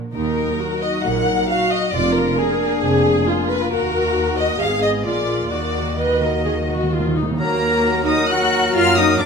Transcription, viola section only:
0.15 0.57 D#4 medium
0.59 1.05 F#4 medium
1.04 1.49 A#4 medium
1.50 1.93 F#4 medium
1.94 2.37 F4 medium
2.39 2.83 A#4 medium
2.83 3.27 G#4 medium
3.27 3.72 F4 medium
3.71 4.58 F#4 medium
4.59 5.05 G#4 medium
5.05 5.51 F4 medium
5.52 5.94 F#4 medium
5.99 6.21 B4 medium
6.22 6.46 A#4 medium
6.45 6.53 G#4 medium
6.69 6.92 F#4 medium
6.92 7.16 F4 medium
7.16 7.40 D#4 medium
7.40 8.04 A#3 medium
8.07 8.30 D#4 medium
8.30 8.75 F#4 medium
8.75 8.97 F4 medium
8.97 9.19 D#4 medium
9.20 9.26 D4 loud

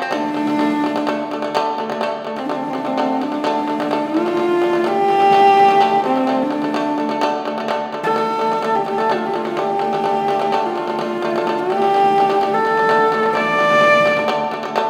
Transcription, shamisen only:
0.02 0.10 C4 medium
0.11 0.30 D3 medium
0.11 0.31 A3 loud
0.34 0.44 D3 medium
0.34 0.46 A3 medium
0.47 0.57 D3 medium
0.47 0.58 A3 medium
0.59 0.78 D3 medium
0.59 0.79 A3 medium
0.84 0.93 D3 medium
0.84 0.94 A3 medium
0.96 1.05 D3 medium
0.96 1.06 A3 medium
1.07 1.26 D3 loud
1.07 1.27 A3 loud
1.31 1.41 D3 medium
1.31 1.42 A3 medium
1.42 1.52 D3 medium
1.42 1.53 A3 medium
1.55 1.74 D3 loud
1.55 1.75 A3 loud
1.78 1.88 D3 medium
1.78 1.89 A3 medium
1.90 1.99 D3 medium
1.90 2.01 A3 medium
2.01 2.20 D3 loud
2.01 2.21 A3 loud
2.25 2.35 D3 medium
2.25 2.36 A3 medium
2.36 2.47 D3 medium
2.36 2.48 A3 medium
2.49 2.68 D3 medium
2.49 2.69 A3 medium
2.73 2.83 D3 medium
2.73 2.84 A3 medium
2.85 2.94 D3 medium
2.85 2.95 A3 medium
2.98 3.16 D3 medium
2.98 3.17 A3 loud
3.21 3.31 D3 medium
3.21 3.31 A3 medium
3.32 3.42 D3 medium
3.32 3.43 A3 medium
3.44 3.63 D3 medium
3.44 3.65 A3 loud
3.68 3.77 D3 medium
3.68 3.78 A3 medium
3.80 3.90 D3 medium
3.80 3.90 A3 medium
3.91 4.10 D3 medium
3.91 4.11 A3 loud
4.14 4.24 D3 medium
4.14 4.26 A3 medium
4.26 4.36 D3 medium
4.26 4.37 A3 medium
4.37 4.57 D3 medium
4.37 4.58 A3 medium
4.62 4.72 D3 medium
4.62 4.73 A3 medium
4.73 4.83 D3 medium
4.73 4.85 A3 medium
4.84 5.04 D3 medium
4.84 5.05 A3 medium
5.08 5.19 D3 medium
5.08 5.20 A3 medium
5.20 5.31 D3 medium
5.20 5.31 A3 medium
5.32 5.52 D3 loud
5.32 5.53 A3 loud
5.57 5.67 D3 medium
5.57 5.68 A3 medium
5.68 5.78 D3 medium
5.68 5.80 A3 medium
5.80 6.00 D3 loud
5.80 6.01 A3 loud
6.04 6.14 D3 medium
6.04 6.15 A3 medium
6.16 6.26 D3 medium
6.16 6.26 A3 medium
6.27 6.47 D3 medium
6.27 6.48 A3 medium
6.50 6.61 D3 medium
6.50 6.62 A3 medium
6.62 6.72 D3 medium
6.62 6.74 A3 medium
6.74 6.94 D3 medium
6.74 6.95 A3 loud
6.98 7.08 D3 medium
6.98 7.09 A3 medium
7.09 7.20 D3 medium
7.09 7.21 A3 medium
7.21 7.41 D3 loud
7.21 7.42 A3 loud
7.45 7.56 D3 medium
7.45 7.57 A3 medium
7.58 7.67 D3 medium
7.58 7.69 A3 medium
7.68 7.88 D3 loud
7.68 7.89 A3 loud
7.92 8.03 D3 medium
7.92 8.04 A3 medium
8.04 8.14 D3 medium
8.04 8.16 A3 medium
8.16 8.36 D3 medium
8.16 8.37 A3 medium
8.39 8.50 D3 medium
8.39 8.51 A3 medium
8.52 8.61 D3 medium
8.52 8.63 A3 medium
8.62 8.83 D3 medium
8.62 8.84 A3 loud
8.86 8.97 D3 medium
8.86 8.98 A3 medium
8.98 9.08 D3 medium
8.98 9.10 A3 medium
9.10 9.30 D3 medium
9.10 9.31 A3 loud
9.34 9.44 D3 medium
9.34 9.45 A3 medium
9.45 9.56 D3 medium
9.45 9.57 A3 medium
9.57 9.77 D3 medium
9.57 9.78 A3 medium
9.79 9.90 D3 medium
9.79 9.92 A3 medium
9.93 10.03 D3 medium
9.93 10.04 A3 medium
10.04 10.24 D3 medium
10.04 10.25 A3 medium
10.28 10.38 D3 medium
10.28 10.40 A3 medium
10.39 10.50 D3 medium
10.39 10.51 A3 medium
10.52 10.72 D3 medium
10.52 10.73 A3 loud
10.76 10.86 D3 medium
10.76 10.87 A3 medium
10.87 10.98 D3 medium
10.87 10.99 A3 medium
10.99 11.18 D3 medium
10.99 11.20 A3 loud
11.22 11.33 D3 medium
11.22 11.34 A3 medium
11.36 11.45 D3 medium
11.36 11.46 A3 medium
11.47 11.66 D3 medium
11.47 11.67 A3 medium
11.70 11.80 D3 medium
11.70 11.81 A3 medium
11.82 11.92 D3 medium
11.82 11.93 A3 medium
11.94 12.13 D3 medium
11.94 12.14 A3 medium
12.18 12.28 D3 medium
12.18 12.29 A3 medium
12.30 12.39 D3 medium
12.30 12.40 A3 medium
12.41 12.60 D3 medium
12.41 12.61 A3 medium
12.65 12.75 D3 medium
12.65 12.75 A3 medium
12.77 12.87 D3 medium
12.77 12.88 A3 medium
12.89 13.08 D3 loud
12.89 13.09 A3 loud
13.12 13.22 D3 medium
13.12 13.23 A3 medium
13.23 13.33 D3 medium
13.23 13.34 A3 medium
13.35 13.54 D3 medium
13.35 13.55 A3 medium
13.59 13.68 D3 medium
13.59 13.69 A3 medium
13.70 13.80 D3 medium
13.70 13.81 A3 medium
13.81 14.01 D3 medium
13.81 14.02 A3 medium
14.05 14.15 D3 medium
14.05 14.16 A3 medium
14.17 14.27 D3 medium
14.17 14.28 A3 medium
14.28 14.48 D3 loud
14.28 14.49 A3 loud
14.51 14.62 D3 medium
14.51 14.63 A3 medium
14.63 14.74 D3 medium
14.63 14.75 A3 medium
14.76 14.90 D3 loud
14.76 14.90 A3 loud

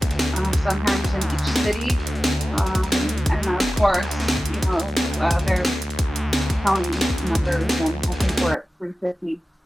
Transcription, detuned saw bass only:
0.02 0.86 D2 loud
0.87 1.88 D2 loud
1.90 2.22 D2 loud
2.24 2.74 D2 loud
2.75 3.59 D2 loud
3.60 3.93 F1 medium
3.94 4.61 D2 loud
4.62 4.95 D2 loud
4.97 5.46 D2 medium
5.48 6.32 D2 loud
6.33 7.34 D2 loud
7.35 7.68 D2 medium
7.69 8.19 D2 medium
8.20 8.54 D2 loud

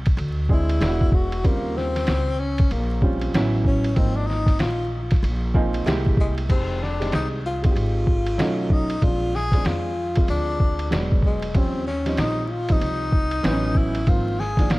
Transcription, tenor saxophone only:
0.53 1.16 E4 medium
1.15 1.48 F#4 loud
1.46 1.78 A#3 medium
1.77 2.42 C4 loud
2.40 2.74 C#4 medium
2.72 3.03 A#3 medium
3.67 3.97 C#4 medium
3.96 4.18 C4 loud
4.16 4.28 D4 medium
4.27 4.61 D#4 loud
4.60 4.92 F4 loud
6.21 6.34 G#3 medium
6.50 6.84 C4 medium
6.83 7.14 D4 medium
7.15 7.28 D#4 medium
7.46 7.63 F4 loud
7.64 8.74 F4 loud
8.72 9.05 D#4 loud
9.04 9.37 F4 loud
9.36 9.68 G#4 loud
9.67 10.29 F4 loud
10.30 10.94 D4 loud
11.26 11.58 G#3 medium
11.56 11.86 C4 loud
11.87 12.16 C#4 loud
12.19 12.49 D#4 loud
12.47 12.53 E4 medium
12.47 12.73 F4 loud
12.72 13.79 D#4 loud
13.77 14.10 E4 medium
14.09 14.41 F4 medium
14.40 14.73 G#4 medium
14.72 14.79 F4 medium

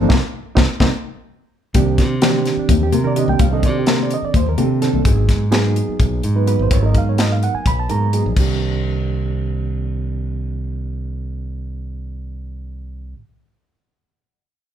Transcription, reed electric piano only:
0.00 0.10 D4 medium
0.00 0.10 A4 medium
0.08 0.17 A#3 medium
0.08 0.17 C4 medium
0.08 0.17 D#4 medium
0.55 0.64 A#3 medium
0.55 0.64 C4 medium
0.55 0.64 D#4 loud
0.81 0.88 A#3 loud
0.81 0.88 C4 loud
0.81 0.88 D#4 medium
1.74 2.14 D#3 medium
1.74 2.14 A#3 medium
1.74 2.14 C4 medium
1.74 2.15 D4 medium
1.74 2.15 G4 medium
2.22 2.91 D#3 medium
2.22 2.91 A#3 medium
2.22 2.91 C4 medium
2.22 2.58 D4 medium
2.22 2.82 G4 loud
2.59 2.70 D4 medium
2.71 2.82 D#4 medium
2.83 2.93 G4 medium
2.94 3.03 A#4 medium
3.04 3.14 D#3 medium
3.04 3.14 A#3 medium
3.04 3.14 C4 medium
3.04 3.14 D4 medium
3.04 3.14 A#4 medium
3.04 3.17 D5 medium
3.16 3.46 D#3 medium
3.16 3.46 A#3 medium
3.16 3.46 C4 medium
3.16 3.46 D4 medium
3.16 3.46 G4 medium
3.16 3.29 D#5 medium
3.29 3.40 G5 medium
3.41 3.52 F5 medium
3.52 4.31 D#3 medium
3.52 4.32 A#3 medium
3.52 4.31 C4 medium
3.52 4.32 D4 medium
3.52 4.32 A4 medium
3.52 3.64 D#5 medium
3.66 3.76 D5 medium
3.79 3.88 G4 medium
3.90 4.00 A#4 medium
4.03 4.12 D5 medium
4.14 4.24 D#5 medium
4.25 4.35 D5 medium
4.36 4.47 C5 medium
4.49 4.59 A#4 medium
4.57 4.77 D#3 medium
4.57 4.78 A#3 medium
4.57 4.78 C4 medium
4.57 4.78 D4 medium
4.57 4.78 G4 medium
4.57 4.81 A4 medium
4.81 5.01 D#3 medium
4.81 5.01 A#3 medium
4.81 5.02 C4 medium
4.81 5.02 D4 medium
4.81 5.02 A4 medium
5.06 5.45 F#3 medium
5.06 5.45 A#3 medium
5.06 5.45 B3 medium
5.06 5.45 D#4 medium
5.06 5.45 G#4 medium
5.51 6.21 F#3 medium
5.51 6.22 A#3 medium
5.51 6.22 B3 medium
5.51 6.22 D#4 medium
5.51 6.22 G#4 loud
6.35 6.45 F#3 medium
6.35 6.45 A#3 soft
6.35 6.45 B3 medium
6.35 6.46 D#4 soft
6.35 6.46 B4 medium
6.47 6.77 F#3 medium
6.47 6.77 A#3 medium
6.47 6.77 B3 medium
6.47 6.77 D#4 medium
6.47 6.77 B4 medium
6.62 6.72 C5 medium
6.73 6.83 C#5 medium
6.82 7.62 F#3 medium
6.82 7.62 A#3 medium
6.82 7.63 B3 medium
6.82 7.63 D#4 medium
6.82 7.63 A#4 medium
6.82 6.96 D#5 medium
6.98 7.08 F5 medium
7.09 7.19 C#5 medium
7.21 7.31 D#5 medium
7.32 7.43 F5 medium
7.44 7.54 F#5 medium
7.55 7.66 G#5 medium
7.67 7.78 B5 medium
7.80 7.90 A5 medium
7.89 8.09 F#3 soft
7.89 8.10 A#3 soft
7.89 8.10 B3 soft
7.89 8.09 D#4 soft
7.89 8.09 A#4 medium
7.89 8.23 A#5 medium
8.13 8.33 F#3 medium
8.13 8.33 A#3 medium
8.13 8.33 B3 medium
8.13 8.34 D#4 soft
8.13 8.33 G#4 medium
8.36 13.13 D#3 medium
8.36 13.14 A#3 medium
8.36 13.15 C4 soft
8.36 13.16 D4 soft
8.36 13.17 G4 medium

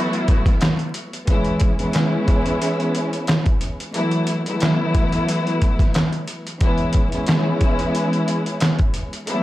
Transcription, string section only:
0.00 1.12 E3 loud
0.00 1.13 F#3 loud
0.00 1.13 A3 medium
0.00 1.13 B3 loud
0.00 1.13 E4 loud
1.28 1.75 E3 loud
1.28 1.75 G#3 medium
1.28 1.75 B3 medium
1.28 1.76 C#4 medium
1.28 1.76 E4 loud
1.79 3.78 E3 loud
1.79 3.78 G#3 loud
1.79 3.79 B3 medium
1.79 3.79 C#4 loud
1.79 3.79 E4 loud
3.93 4.41 E3 loud
3.93 4.41 F#3 medium
3.93 4.42 A3 medium
3.93 4.42 B3 medium
3.93 4.42 E4 loud
4.47 6.46 E3 loud
4.47 6.46 F#3 medium
4.47 6.46 A3 medium
4.47 6.46 B3 medium
4.47 6.47 E4 loud
6.61 7.08 E3 loud
6.61 7.08 G#3 medium
6.61 7.09 B3 medium
6.61 7.09 C#4 medium
6.61 7.09 E4 loud
7.12 9.12 E3 loud
7.12 9.12 G#3 loud
7.12 9.12 B3 medium
7.12 9.12 C#4 loud
7.12 9.13 E4 loud
9.26 9.43 E3 loud
9.26 9.43 F#3 medium
9.26 9.43 A3 medium
9.26 9.43 B3 medium
9.26 9.43 E4 loud

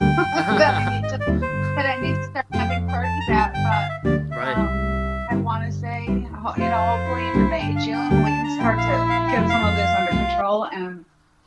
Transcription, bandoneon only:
0.00 0.98 G5 loud
1.03 1.10 D#5 medium
1.20 1.29 D5 medium
1.42 2.24 C5 medium
2.52 2.69 G5 loud
2.69 2.77 F5 medium
2.88 2.95 G5 medium
3.03 3.19 A5 loud
3.20 3.27 A#5 loud
3.38 3.45 A5 loud
3.54 3.69 G5 loud
3.71 3.87 F5 medium
3.89 3.96 E5 medium
4.05 4.16 D5 medium
4.31 5.27 E5 medium
6.60 7.56 C5 medium
7.60 7.67 G5 medium
7.76 7.83 F5 medium
7.93 8.08 G5 loud
8.10 8.27 G5 loud
8.26 8.42 A5 loud
8.44 8.59 A#5 loud
8.60 8.67 G5 loud
8.78 8.94 F5 loud
8.93 9.09 E5 medium
9.10 9.17 F5 medium
9.28 9.37 G5 medium
9.50 10.32 F5 loud

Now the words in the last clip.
that I need to that I need to start having parties at, but Right. um, I want to say, you know, hopefully into May, June, we can start to get some of this under control and